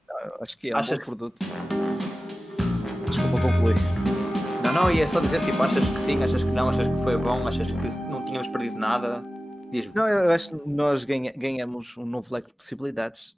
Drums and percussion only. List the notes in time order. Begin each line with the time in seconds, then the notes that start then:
1.41 snare, closed hi-hat
1.60 cross-stick
1.70 closed hi-hat
2.00 snare, closed hi-hat
2.29 closed hi-hat
2.59 snare, closed hi-hat
2.88 closed hi-hat
3.07 closed hi-hat
3.17 snare, closed hi-hat
3.36 closed hi-hat
3.42 closed hi-hat
3.66 closed hi-hat
3.76 kick, snare, closed hi-hat
4.06 snare, closed hi-hat
4.35 snare, closed hi-hat
4.64 snare, closed hi-hat
4.83 kick
4.94 kick, snare, closed hi-hat
5.13 snare
5.23 kick, snare, closed hi-hat
5.42 snare, closed hi-hat
5.53 snare, closed hi-hat
5.62 snare
5.71 snare, closed hi-hat
5.73 snare
5.77 snare, closed hi-hat
5.79 snare
5.82 kick, snare, crash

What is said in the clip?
acho que é achas... um bom produto. Desculpa, conclui. Não, não, e é só dizer, tipo, achas que sim, achas que não, achas que foi bom, achas que não tínhamos perdido nada? Diz-me. Não, eu acho que nós ganha, ganhamos um novo leque de possibilidades.